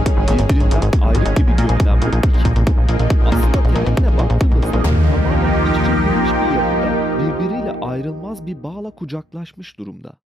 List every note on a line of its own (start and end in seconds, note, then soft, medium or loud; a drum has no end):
0.06 kick loud
0.06 closed hi-hat medium
0.17 0.25 G#1 medium
0.17 0.32 D#3 medium
0.17 0.32 G#3 medium
0.17 0.32 C#4 medium
0.17 0.32 G#4 medium
0.28 0.36 G#1 loud
0.28 closed hi-hat medium
0.39 0.47 G#1 medium
0.39 closed hi-hat soft
0.49 0.65 D#3 medium
0.49 0.65 G#3 medium
0.49 0.65 C#4 medium
0.49 0.65 G#4 medium
0.49 kick loud
0.49 closed hi-hat medium
0.60 0.68 G#1 medium
0.60 closed hi-hat soft
0.71 0.79 G#1 loud
0.71 closed hi-hat medium
0.82 0.90 G#1 medium
0.82 closed hi-hat medium
0.93 1.08 D#3 medium
0.93 1.08 G#3 medium
0.93 1.08 C#4 medium
0.93 1.08 G#4 medium
0.93 kick loud
0.93 closed hi-hat medium
1.04 1.12 G#1 medium
1.15 1.23 G#1 medium
1.15 1.22 D#3 medium
1.15 1.22 G#3 medium
1.15 1.22 C#4 medium
1.15 1.22 G#4 medium
1.15 closed hi-hat medium
1.26 1.33 G#1 medium
1.26 1.33 D#3 medium
1.26 1.33 G#3 medium
1.26 1.33 C#4 medium
1.26 1.33 G#4 medium
1.26 closed hi-hat soft
1.36 1.52 F3 medium
1.36 1.52 A#3 medium
1.36 1.52 D#4 medium
1.36 1.52 G#4 medium
1.36 kick loud
1.36 closed hi-hat medium
1.47 1.55 A#1 medium
1.58 1.66 A#2 loud
1.58 1.73 F3 medium
1.58 1.73 A#3 medium
1.58 1.73 D#4 medium
1.58 1.73 G#4 medium
1.58 closed hi-hat medium
1.69 1.77 A#1 medium
1.69 closed hi-hat medium
1.80 kick loud
1.80 closed hi-hat medium
1.91 1.99 A#1 medium
1.91 2.06 F3 medium
1.91 2.06 A#3 medium
1.91 2.06 D#4 medium
1.91 2.06 G#4 medium
2.02 2.10 A#1 loud
2.02 closed hi-hat medium
2.12 2.20 A#1 medium
2.12 closed hi-hat soft
2.23 2.39 F3 medium
2.23 2.39 A#3 medium
2.23 2.39 D#4 medium
2.23 2.39 G#4 medium
2.23 kick loud
2.23 closed hi-hat medium
2.34 2.42 A#1 medium
2.34 closed hi-hat soft
2.45 2.53 A#1 loud
2.45 kick medium
2.45 closed hi-hat medium
2.56 2.64 A#1 medium
2.56 closed hi-hat medium
2.67 2.82 F3 medium
2.67 2.82 A#3 medium
2.67 2.82 D#4 medium
2.67 2.82 G#4 medium
2.67 kick loud
2.67 closed hi-hat medium
2.78 2.86 A#1 medium
2.89 2.96 A#1 medium
2.89 2.96 F3 medium
2.89 2.96 A#3 medium
2.89 2.96 D#4 medium
2.89 2.96 G#4 medium
2.89 closed hi-hat medium
2.99 3.07 A#1 medium
2.99 3.07 F3 medium
2.99 3.07 A#3 medium
2.99 3.07 D#4 medium
2.99 3.07 G#4 medium
2.99 closed hi-hat soft
3.10 3.25 F3 medium
3.10 3.25 A#3 medium
3.10 3.25 D#4 medium
3.10 3.25 G#4 medium
3.10 kick loud
3.10 closed hi-hat medium
3.21 3.29 A#1 medium
3.32 3.40 A#2 loud
3.32 3.47 F3 medium
3.32 3.47 A#3 medium
3.32 3.47 D#4 medium
3.32 3.47 G#4 medium
3.32 kick medium
3.32 closed hi-hat medium
3.43 3.51 A#1 medium
3.43 closed hi-hat soft
3.54 kick loud
3.54 closed hi-hat medium
3.65 3.73 A#1 medium
3.65 3.80 F3 medium
3.65 3.80 A#3 medium
3.65 3.80 D#4 medium
3.65 3.80 G#4 medium
3.65 closed hi-hat soft
3.75 3.83 A#1 loud
3.75 closed hi-hat medium
3.86 3.94 A#1 medium
3.86 closed hi-hat medium
3.97 4.12 F3 medium
3.97 4.12 A#3 medium
3.97 4.12 D#4 medium
3.97 4.12 G#4 medium
3.97 kick loud
3.97 closed hi-hat medium
4.08 4.16 A#1 medium
4.08 closed hi-hat soft
4.19 4.27 A#1 loud
4.19 closed hi-hat medium
4.30 4.38 A#1 medium
4.30 closed hi-hat medium
4.41 4.56 F3 medium
4.41 4.56 A#3 medium
4.41 4.56 D#4 medium
4.41 4.56 G#4 medium
4.41 kick loud
4.41 closed hi-hat medium
4.52 4.60 A#1 medium
4.52 closed hi-hat soft
4.62 4.70 A#1 loud
4.62 4.70 F3 medium
4.62 4.70 A#3 medium
4.62 4.70 D#4 medium
4.62 4.70 G#4 medium
4.62 closed hi-hat medium
4.73 4.81 A#1 medium
4.73 4.81 F3 medium
4.73 4.81 A#3 medium
4.73 4.81 D#4 medium
4.73 4.81 G#4 medium
4.73 closed hi-hat medium
4.84 6.11 D#2 loud
4.84 8.77 F3 medium
4.84 8.77 A#3 medium
4.84 8.77 D#4 medium
4.84 8.77 G4 medium
4.84 impact medium